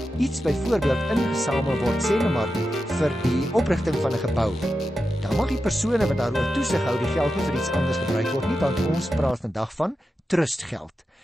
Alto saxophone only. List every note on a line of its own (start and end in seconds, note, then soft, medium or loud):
0.82 1.18 C5 medium
1.17 1.51 A#4 medium
1.52 1.59 G4 loud
1.69 1.85 G4 medium
1.87 2.02 A#4 medium
2.04 2.52 A4 medium
2.73 2.81 G4 medium
2.90 3.38 F4 medium
6.35 6.71 C5 loud
6.69 7.05 A#4 medium
7.04 7.20 G4 medium
7.20 7.40 G4 medium
7.38 7.57 A#4 medium
7.55 8.07 C5 loud
8.25 8.32 C5 medium
8.43 8.91 A4 medium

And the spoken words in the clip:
iets byvoorbeeld ingesamel word sê net maar vir die oprigting van 'n gebou. Dan mag die persone wat daaroor toesig hou die geld nie vir iets anders gebruik word nie want ons praat vandag van trustgeld.